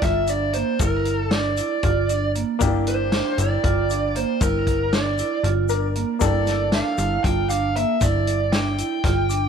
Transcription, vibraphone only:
0.03 F4
0.29 D4
0.55 A#3
0.81 E4
1.32 D4
1.58 E4
1.84 F4
2.10 D4
2.35 A#3
2.62 E4
3.14 D4
3.40 E4
3.65 F4
3.90 D4
4.16 A#3
4.42 E4
4.93 D4
5.19 E4
5.45 F4
5.70 D4
5.96 A#3
6.21 E4
6.73 D4
6.99 E4
7.25 F4
7.50 D4
7.76 A#3
8.02 E4
8.53 D4
8.79 E4
9.04 F4
9.29 D4

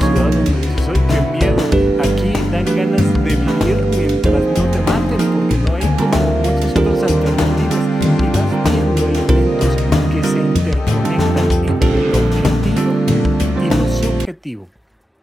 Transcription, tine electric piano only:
0.02 F3 A#3 D#4 G#4 C#5
1.10 E5
1.41 F#3 B3 E4 A4 D5 A5
1.71 E3 A3 D4 G4 B4
2.66 E3 A3 D4 G4 B4
3.46 E3 A3 D4 G4 B4
4.24 F3 A#3 D#4 G#4 C5
5.18 F3 A#3 D#4 G#4 A#4
5.80 G#5
5.98 D3 G3 C4 F4 A#4
6.13 E5
6.44 F5
6.76 D3 G3 C4 F4 A#4
7.70 D3 G3 C4 F4 A4
8.51 D3 G3 C4 F4 A#4
9.28 D3 G3 C4 F4 A#4
10.22 D3 G3 C4 F4 A#4
11.04 D3 G3 C4 F4 A4
11.81 D3 G3 C4 F4 A4
12.76 D3 G3 C4 F4 A4
13.56 D3 G3 C4 F4 C5

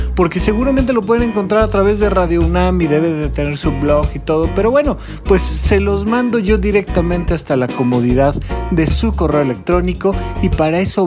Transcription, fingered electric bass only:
0.00 B1
0.39 A#1
0.62 G#1
1.61 F#1
2.02 A#1
2.41 C#2
3.24 A#1
3.64 F#1
3.87 F1
4.04 G#1
4.44 F#1
4.86 G#1
5.26 B1
5.66 D#2
6.48 B1
6.89 A#1
7.12 G#1
8.10 F#1
8.51 A#1
8.91 C#2
9.73 A#1
10.13 F#1
10.36 F1

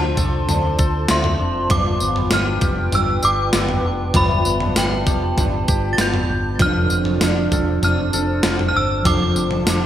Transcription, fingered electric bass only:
Already playing: D2
0.18 C2
0.49 D2
0.79 D2
1.10 D2
1.40 F1
1.71 G1
2.01 G1
2.32 G1
2.62 F1
2.93 G1
3.23 G1
3.54 G1
3.84 F1
4.15 G1
4.46 G1
4.76 G1
5.07 F1
5.38 G1
5.69 G1
5.98 G1
6.29 G1
6.60 F1
6.91 F1
7.21 F1
7.52 E1
7.83 F1
8.14 F1
8.44 F1
8.76 G1
9.05 F1
9.35 F1
9.66 F1

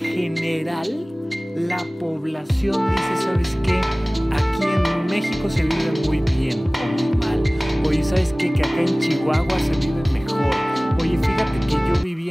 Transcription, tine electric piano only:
Already playing: B3 D4
0.13 G4
2.50 C4
2.70 E4
3.21 G4
4.16 E4
4.62 D4
5.57 E4
5.77 G4
5.91 A4
6.51 D4
6.98 E4
7.18 G4
7.32 A4
8.40 C4
8.60 E4
8.73 G4
9.58 D4
10.76 C4
10.96 E4
11.94 D4

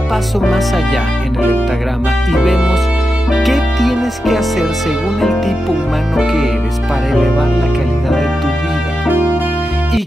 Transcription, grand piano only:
Already playing: D3 C4 F#4 A4 D5
0.40 A#2 A#3 F4 G4 D5
1.36 A#3 F4 G4 D5
2.32 C3 A#3 E4 G4 C5
3.27 A#3 E4 G4 D5
4.24 A3 D#4 F4 C5
5.20 A3 D#4 F4 C5
6.15 A#2 A#3 F4 A4 D5
7.11 A#2 C4 G4 G#4 C#5
7.20 D5
8.07 D#3 A#3 D4 G4 C5
8.16 D5
9.05 A#3 D#4 G4 F5

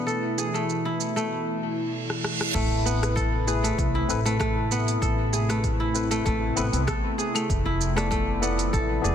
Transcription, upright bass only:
2.55 A1
3.78 C2
4.09 A1
5.02 A1
6.26 A1
6.57 A1
6.73 C2
7.50 F1
8.74 A1
9.04 F1

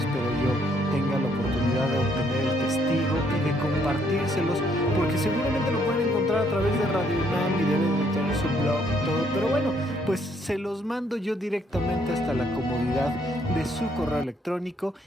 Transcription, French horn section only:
Already playing: D4
0.29 D4
0.59 G3
1.45 A#3
2.31 C4
3.16 D4
3.73 D#4
4.01 G4
4.59 F4
4.89 D#4
5.75 A#4
6.59 G4
7.18 D4
7.46 G3
8.31 A#3
9.16 C4
11.73 G#4
12.30 E4
12.58 B3
13.17 B3
13.46 A#3

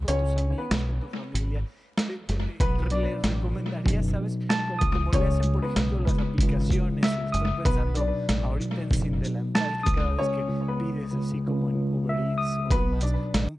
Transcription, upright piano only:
0.08 C#4 C#5
0.58 B3 B4
2.60 B3 B4
2.91 D4 D5
5.14 C#4 C#5
5.62 B3 B4
7.65 B3 B4
7.97 D4 D5
10.19 C#4 C#5
10.68 B3 B4
12.71 B3 B4
13.02 D4 D5

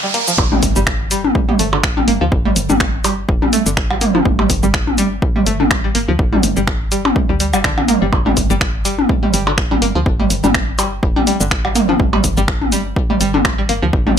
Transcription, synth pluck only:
0.03 G3
0.14 A#3
0.28 F3
0.52 G3
0.76 G3
1.11 G3
1.49 G3
1.59 A3
1.73 D3
1.97 G3
2.08 A#3
2.21 F3
2.45 G3
2.70 G3
3.04 G3
3.42 G3
3.53 A3
3.66 D3
3.91 G3
4.01 A#3
4.15 F3
4.39 G3
4.63 G3
4.98 G3
5.36 G3
5.47 A3
5.60 D3
5.84 G3
5.95 A#3
6.08 F3
6.33 G3
6.57 G3
6.92 G3
7.29 G3
7.40 G3
7.54 G3
7.64 D3
7.78 D3
7.88 A#3
8.02 G3
8.26 G3
8.50 G3
8.85 G3
9.23 G3
9.34 G3
9.47 D3
9.71 G3
9.82 A#3
9.95 F3
10.20 G3
10.44 G3
10.79 G3
11.16 G3
11.27 G3
11.40 D3
11.65 G3
11.75 A#3
11.89 F3
12.13 G3
12.37 G3
12.72 G3
13.10 G3
13.21 G3
13.34 D3
13.58 G3
13.69 A#3
13.82 F3
14.07 G3

